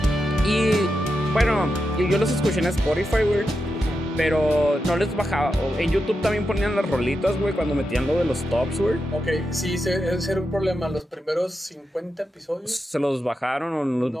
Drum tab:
CC |----------------|x---------------|----------------|----------------|
RD |x-x-x-x-x-x-----|----------------|--------------x-|----------------|
HH |----------------|--x-x-x-x-x-x-x-|x-x-x-x-x-x-----|----------------|
SD |----o--o----oooo|----o-------o---|-o--o-----------|----------------|
T1 |----------------|----------------|------------o---|----------------|
T2 |----------------|----------------|-------------o--|----------------|
BD |o-o-----o-------|o-o---o---------|o-o---o-------o-|----------------|